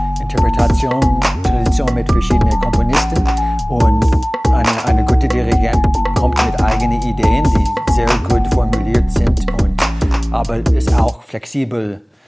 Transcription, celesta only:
0, 0, Header, 1, 2, 480
1, 0, Start_track
1, 0, Key_signature, 3, "minor"
1, 0, Tempo, 428571
1, 420, Time_signature, 4, 2, 24, 8
1, 12503, End_track
2, 0, Start_track
2, 0, Title_t, "Celesta"
2, 0, Program_c, 0, 8
2, 0, Note_on_c, 0, 80, 76
2, 391, Note_off_c, 0, 80, 0
2, 422, Note_on_c, 0, 81, 106
2, 872, Note_off_c, 0, 81, 0
2, 897, Note_on_c, 0, 81, 75
2, 1091, Note_off_c, 0, 81, 0
2, 1138, Note_on_c, 0, 80, 82
2, 1331, Note_off_c, 0, 80, 0
2, 1622, Note_on_c, 0, 78, 85
2, 2298, Note_off_c, 0, 78, 0
2, 2340, Note_on_c, 0, 86, 92
2, 2533, Note_off_c, 0, 86, 0
2, 2583, Note_on_c, 0, 80, 83
2, 2774, Note_off_c, 0, 80, 0
2, 2817, Note_on_c, 0, 81, 86
2, 3011, Note_off_c, 0, 81, 0
2, 3061, Note_on_c, 0, 80, 65
2, 3253, Note_off_c, 0, 80, 0
2, 3300, Note_on_c, 0, 78, 79
2, 3638, Note_off_c, 0, 78, 0
2, 3657, Note_on_c, 0, 78, 78
2, 3754, Note_off_c, 0, 78, 0
2, 3782, Note_on_c, 0, 80, 76
2, 4232, Note_off_c, 0, 80, 0
2, 4259, Note_on_c, 0, 81, 108
2, 4711, Note_off_c, 0, 81, 0
2, 4739, Note_on_c, 0, 81, 82
2, 4932, Note_off_c, 0, 81, 0
2, 4979, Note_on_c, 0, 80, 78
2, 5171, Note_off_c, 0, 80, 0
2, 5461, Note_on_c, 0, 78, 89
2, 6137, Note_off_c, 0, 78, 0
2, 6178, Note_on_c, 0, 78, 92
2, 6371, Note_off_c, 0, 78, 0
2, 6422, Note_on_c, 0, 80, 77
2, 6613, Note_off_c, 0, 80, 0
2, 6663, Note_on_c, 0, 81, 84
2, 6854, Note_off_c, 0, 81, 0
2, 6902, Note_on_c, 0, 80, 68
2, 7094, Note_off_c, 0, 80, 0
2, 7142, Note_on_c, 0, 78, 78
2, 7480, Note_off_c, 0, 78, 0
2, 7507, Note_on_c, 0, 78, 75
2, 7601, Note_off_c, 0, 78, 0
2, 7622, Note_on_c, 0, 80, 77
2, 8072, Note_off_c, 0, 80, 0
2, 8102, Note_on_c, 0, 81, 106
2, 8552, Note_off_c, 0, 81, 0
2, 8578, Note_on_c, 0, 81, 75
2, 8771, Note_off_c, 0, 81, 0
2, 8817, Note_on_c, 0, 80, 81
2, 9010, Note_off_c, 0, 80, 0
2, 9300, Note_on_c, 0, 78, 87
2, 9977, Note_off_c, 0, 78, 0
2, 12503, End_track
0, 0, End_of_file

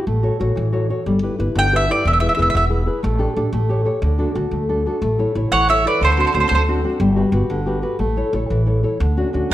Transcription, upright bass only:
0, 0, Header, 1, 2, 480
1, 0, Start_track
1, 0, Key_signature, 2, "major"
1, 0, Tempo, 331309
1, 90, Time_signature, 6, 3, 24, 8
1, 13814, End_track
2, 0, Start_track
2, 0, Title_t, "Upright bass"
2, 0, Program_c, 0, 32
2, 99, Note_on_c, 0, 33, 83
2, 408, Note_off_c, 0, 33, 0
2, 587, Note_on_c, 0, 33, 82
2, 737, Note_off_c, 0, 33, 0
2, 827, Note_on_c, 0, 33, 81
2, 1292, Note_off_c, 0, 33, 0
2, 1539, Note_on_c, 0, 31, 82
2, 1852, Note_off_c, 0, 31, 0
2, 2024, Note_on_c, 0, 31, 87
2, 2176, Note_off_c, 0, 31, 0
2, 2252, Note_on_c, 0, 31, 86
2, 2717, Note_off_c, 0, 31, 0
2, 2974, Note_on_c, 0, 28, 88
2, 3282, Note_off_c, 0, 28, 0
2, 3462, Note_on_c, 0, 28, 88
2, 3610, Note_off_c, 0, 28, 0
2, 3692, Note_on_c, 0, 28, 90
2, 4153, Note_off_c, 0, 28, 0
2, 4403, Note_on_c, 0, 33, 95
2, 4712, Note_off_c, 0, 33, 0
2, 4875, Note_on_c, 0, 33, 81
2, 5030, Note_off_c, 0, 33, 0
2, 5108, Note_on_c, 0, 33, 87
2, 5576, Note_off_c, 0, 33, 0
2, 5823, Note_on_c, 0, 38, 92
2, 6140, Note_off_c, 0, 38, 0
2, 6308, Note_on_c, 0, 38, 78
2, 6467, Note_off_c, 0, 38, 0
2, 6540, Note_on_c, 0, 38, 75
2, 7017, Note_off_c, 0, 38, 0
2, 7268, Note_on_c, 0, 33, 84
2, 7586, Note_off_c, 0, 33, 0
2, 7755, Note_on_c, 0, 33, 81
2, 7914, Note_off_c, 0, 33, 0
2, 7989, Note_on_c, 0, 33, 78
2, 8460, Note_off_c, 0, 33, 0
2, 8710, Note_on_c, 0, 38, 82
2, 9023, Note_off_c, 0, 38, 0
2, 9194, Note_on_c, 0, 38, 91
2, 9349, Note_off_c, 0, 38, 0
2, 9430, Note_on_c, 0, 38, 74
2, 9894, Note_off_c, 0, 38, 0
2, 10137, Note_on_c, 0, 31, 96
2, 10450, Note_off_c, 0, 31, 0
2, 10606, Note_on_c, 0, 31, 92
2, 10766, Note_off_c, 0, 31, 0
2, 10861, Note_on_c, 0, 31, 76
2, 11330, Note_off_c, 0, 31, 0
2, 11575, Note_on_c, 0, 33, 76
2, 11893, Note_off_c, 0, 33, 0
2, 12068, Note_on_c, 0, 33, 81
2, 12225, Note_off_c, 0, 33, 0
2, 12319, Note_on_c, 0, 33, 76
2, 12790, Note_off_c, 0, 33, 0
2, 13044, Note_on_c, 0, 38, 91
2, 13359, Note_off_c, 0, 38, 0
2, 13535, Note_on_c, 0, 38, 72
2, 13688, Note_off_c, 0, 38, 0
2, 13814, End_track
0, 0, End_of_file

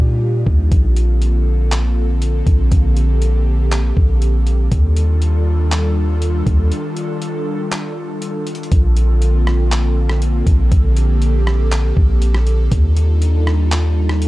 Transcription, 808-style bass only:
0, 0, Header, 1, 2, 480
1, 0, Start_track
1, 0, Key_signature, -2, "major"
1, 0, Tempo, 500000
1, 687, Time_signature, 4, 2, 24, 8
1, 13706, End_track
2, 0, Start_track
2, 0, Title_t, "808-style bass"
2, 0, Program_c, 0, 38
2, 0, Note_on_c, 0, 46, 103
2, 429, Note_off_c, 0, 46, 0
2, 446, Note_on_c, 0, 39, 104
2, 677, Note_off_c, 0, 39, 0
2, 687, Note_on_c, 0, 34, 113
2, 2329, Note_off_c, 0, 34, 0
2, 2367, Note_on_c, 0, 34, 106
2, 2597, Note_off_c, 0, 34, 0
2, 2608, Note_on_c, 0, 34, 112
2, 3769, Note_off_c, 0, 34, 0
2, 3809, Note_on_c, 0, 34, 104
2, 4499, Note_off_c, 0, 34, 0
2, 4528, Note_on_c, 0, 39, 108
2, 6169, Note_off_c, 0, 39, 0
2, 6206, Note_on_c, 0, 39, 113
2, 6447, Note_off_c, 0, 39, 0
2, 8368, Note_on_c, 0, 34, 118
2, 10009, Note_off_c, 0, 34, 0
2, 10047, Note_on_c, 0, 34, 111
2, 10278, Note_off_c, 0, 34, 0
2, 10288, Note_on_c, 0, 34, 112
2, 11449, Note_off_c, 0, 34, 0
2, 11488, Note_on_c, 0, 34, 105
2, 12179, Note_off_c, 0, 34, 0
2, 12208, Note_on_c, 0, 39, 112
2, 13706, Note_off_c, 0, 39, 0
2, 13706, End_track
0, 0, End_of_file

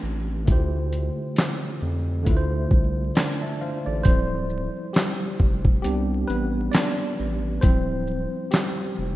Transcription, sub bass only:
0, 0, Header, 1, 2, 480
1, 0, Start_track
1, 0, Tempo, 895522
1, 254, Time_signature, 4, 2, 24, 8
1, 4907, End_track
2, 0, Start_track
2, 0, Title_t, "Sub bass"
2, 0, Program_c, 0, 38
2, 15, Note_on_c, 0, 33, 79
2, 256, Note_on_c, 0, 38, 104
2, 264, Note_off_c, 0, 33, 0
2, 589, Note_off_c, 0, 38, 0
2, 976, Note_on_c, 0, 41, 90
2, 1216, Note_on_c, 0, 38, 98
2, 1224, Note_off_c, 0, 41, 0
2, 1429, Note_off_c, 0, 38, 0
2, 1453, Note_on_c, 0, 36, 83
2, 1667, Note_off_c, 0, 36, 0
2, 2072, Note_on_c, 0, 33, 91
2, 2163, Note_off_c, 0, 33, 0
2, 2175, Note_on_c, 0, 26, 110
2, 2509, Note_off_c, 0, 26, 0
2, 2894, Note_on_c, 0, 29, 96
2, 3108, Note_off_c, 0, 29, 0
2, 3134, Note_on_c, 0, 36, 100
2, 3347, Note_off_c, 0, 36, 0
2, 3372, Note_on_c, 0, 33, 91
2, 3586, Note_off_c, 0, 33, 0
2, 3857, Note_on_c, 0, 33, 82
2, 4069, Note_off_c, 0, 33, 0
2, 4093, Note_on_c, 0, 26, 106
2, 4428, Note_off_c, 0, 26, 0
2, 4814, Note_on_c, 0, 29, 95
2, 4907, Note_off_c, 0, 29, 0
2, 4907, End_track
0, 0, End_of_file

